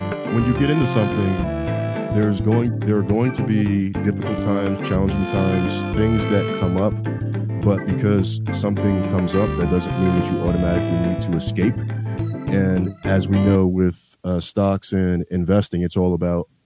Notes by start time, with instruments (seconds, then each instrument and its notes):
Already playing: fingered electric bass G2, baritone saxophone D3, trombone D3, clean electric guitar F3, tenor saxophone D4
0.12 fingered electric bass G3
0.25 clean electric guitar D3 A#3 C4 F4 A4, tonewheel organ D3 G3 C4 F4, baritone saxophone G3, tenor saxophone G4
0.29 trombone G3
0.40 fingered electric bass D2, muted clean electric guitar stroke
0.53 baritone saxophone F3, trombone F3, clean electric guitar G3, tenor saxophone F4, muted clean electric guitar stroke
0.67 clean electric guitar A#3 C4 F4 A4
0.81 fingered electric bass C3, clean electric guitar F3, muted clean electric guitar stroke
0.95 tonewheel organ D3 G3 C4 E5, clean electric guitar F4 A4, muted clean electric guitar stroke
1.09 fingered electric bass G2, clean electric guitar D3 A#3 C4 F4 A4
1.25 muted clean electric guitar stroke
1.38 fingered electric bass D2, clean electric guitar E3, muted clean electric guitar stroke
1.42 baritone saxophone E3, trombone E3, tenor saxophone E4
1.67 fingered electric bass A2, tonewheel organ D3 G3 C4 E4, clean electric guitar E3 G3 C4 E4 A4
1.80 muted clean electric guitar stroke
1.94 clean electric guitar G3 A3 C4 E4 A4
2.10 fingered electric bass A2, muted clean electric guitar stroke
2.23 clean electric guitar G3, muted fingered electric bass stroke
2.38 fingered electric bass A2, muted clean electric guitar stroke
2.51 tonewheel organ D3 G3 C4 D4, clean electric guitar E3 G3 C4 E4 A4
2.67 fingered electric bass A2, muted clean electric guitar stroke
2.81 clean electric guitar G3, muted clean electric guitar stroke
2.95 clean electric guitar G3 C4 E4 A4
3.10 fingered electric bass A2, clean electric guitar E3, muted clean electric guitar stroke
3.24 tonewheel organ D3 G3 C4 G4, clean electric guitar C4 E4 A4
3.38 fingered electric bass C3, clean electric guitar D3 G3 C4 E4 A4
3.66 fingered electric bass G2, clean electric guitar E3, muted clean electric guitar stroke
3.95 fingered electric bass G2, clean electric guitar D3 A#3 C4 F4 A4, tonewheel organ D3 G3 C4 F4
4.10 muted clean electric guitar stroke
4.22 trombone D3, baritone saxophone D3, clean electric guitar G3 A#3 C4 F4 A4, tenor saxophone D4
4.38 fingered electric bass G2
4.66 fingered electric bass G3
4.79 clean electric guitar D3 A#3 C4 F4 A4, tonewheel organ D3 G3 C4 F4, baritone saxophone G3, trombone G3, tenor saxophone G4
4.94 fingered electric bass D2
5.07 baritone saxophone F3, clean electric guitar G3, tenor saxophone F4, muted clean electric guitar stroke
5.12 trombone F3
5.21 clean electric guitar A#3 C4 F4 A4
5.35 fingered electric bass C3, clean electric guitar F3, muted clean electric guitar stroke
5.49 tonewheel organ D3 G3 C4 F4, clean electric guitar C4 F4 A4
5.64 fingered electric bass G2, clean electric guitar D3 A#3 C4 F4 A4
5.77 muted clean electric guitar stroke
5.91 fingered electric bass D2, clean electric guitar E3, baritone saxophone A3, tenor saxophone A4, muted clean electric guitar stroke
5.96 trombone A3
6.20 fingered electric bass A2, tonewheel organ D3 G3 C4 E4, clean electric guitar E3 G3 C4 E4 A4
6.34 muted clean electric guitar stroke
6.48 clean electric guitar G3 A3 C4 E4 A4
6.63 fingered electric bass A2, muted clean electric guitar stroke
6.78 clean electric guitar G3, muted fingered electric bass stroke
6.91 fingered electric bass A2, muted clean electric guitar stroke
7.05 tonewheel organ D3 G3 C4 D4, clean electric guitar E3 G3 C4 E4 A4
7.21 fingered electric bass A2, muted clean electric guitar stroke
7.34 clean electric guitar G3, muted clean electric guitar stroke
7.49 clean electric guitar G3 C4 E4 A4
7.63 fingered electric bass A2, clean electric guitar E3
7.76 tonewheel organ D3 G3 C4 E4, clean electric guitar C4 E4 A4
7.90 fingered electric bass C3, clean electric guitar D3 G3 C4 E4 A4
8.19 fingered electric bass A2, clean electric guitar E3, muted clean electric guitar stroke
8.47 fingered electric bass G2, clean electric guitar D3 A#3 C4 F4 A4, tonewheel organ D3 G3 C4 F4
8.63 muted clean electric guitar stroke
8.75 baritone saxophone D3, trombone D3, clean electric guitar G3 A#3 C4 F4 A4, tenor saxophone D4
8.90 fingered electric bass G2
9.04 clean electric guitar F3
9.18 fingered electric bass G3, muted clean electric guitar stroke
9.30 baritone saxophone G3, trombone G3, clean electric guitar A#3 C4, tenor saxophone G4
9.34 tonewheel organ D3 G3 C4 F4, clean electric guitar D3 F4 A4
9.47 fingered electric bass D2, muted clean electric guitar stroke
9.57 baritone saxophone F3, trombone F3, clean electric guitar G3
9.62 tenor saxophone F4, muted clean electric guitar stroke
9.76 clean electric guitar A#3 C4 F4 A4
9.90 fingered electric bass C3, clean electric guitar F3
10.04 tonewheel organ D3 G3 C4 F4, clean electric guitar C4 F4 A4
10.17 fingered electric bass G2, clean electric guitar D3 A#3 C4 F4 A4
10.33 muted clean electric guitar stroke
10.45 fingered electric bass D2, baritone saxophone E3, trombone E3, clean electric guitar E3, tenor saxophone E4, muted clean electric guitar stroke
10.75 fingered electric bass A2, tonewheel organ D3 G3 C4 E4, clean electric guitar E3 G3 C4 E4 A4
10.92 muted clean electric guitar stroke
11.04 clean electric guitar G3 A3 C4 E4 A4
11.18 fingered electric bass A2, muted clean electric guitar stroke
11.33 clean electric guitar G3, muted fingered electric bass stroke
11.47 fingered electric bass A2, muted clean electric guitar stroke
11.62 tonewheel organ D3 G3 C4 E4 G5, clean electric guitar E3 G3 C4 E4 A4
11.72 tonewheel organ A5
11.76 fingered electric bass A2, muted clean electric guitar stroke
11.89 tonewheel organ G5, muted clean electric guitar stroke
12.05 clean electric guitar G3 C4 E4 A4
12.18 fingered electric bass A2, clean electric guitar E3, tonewheel organ E5
12.32 tonewheel organ D3 G3 C4 E4, clean electric guitar C4 E4 A4
12.47 fingered electric bass C3, clean electric guitar D3 G3 C4 E4 A4, tonewheel organ D5
12.63 muted clean electric guitar stroke
12.67 tonewheel organ C5
12.75 fingered electric bass G2, clean electric guitar E3, muted clean electric guitar stroke
12.84 tonewheel organ E5
13.04 fingered electric bass G2, clean electric guitar D3 A#3 C4 F4 A4, tonewheel organ D3 G3 C4 F4
13.20 muted clean electric guitar stroke
13.33 baritone saxophone D3, trombone D3, clean electric guitar G3 A#3 F4 A4, tenor saxophone D4, muted clean electric guitar stroke
13.47 fingered electric bass G2, muted clean electric guitar stroke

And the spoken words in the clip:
when you get into something, there's going there are going to be difficult times, challenging times, things that come up. But because something comes up, that doesn't mean that you automatically need to escape. And as we know with uh, stocks and investing, it's all about